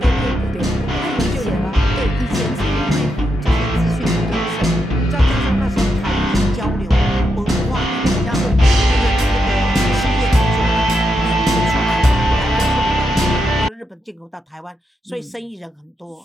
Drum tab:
CC |------------------|x-----------------|------------------|------------------|
RD |x-----x-----x--x--|------x-----x-----|x-----x-----x--x--|------------------|
HH |------------------|------------------|------------------|------------------|
SD |------o-----o-----|------o-----o-----|------o-----o-----|------o-----o-----|
FT |------------------|------------------|------------------|------------------|
BD |o-----------------|o-----------------|o-----------------|o-----------------|

CC |------------------|x-----------------|------------------|------------------|
RD |------------------|------------------|------------------|------------------|
HH |------------------|------x-----x-----|x-----x-----x-----|x-----x-----x-----|
SD |------o-----o--o--|------------o-----|------------o-----|------------o-----|
FT |-----------------o|------------------|------------------|------------------|
BD |o-----------------|o-----------------|o-----------------|o-----------------|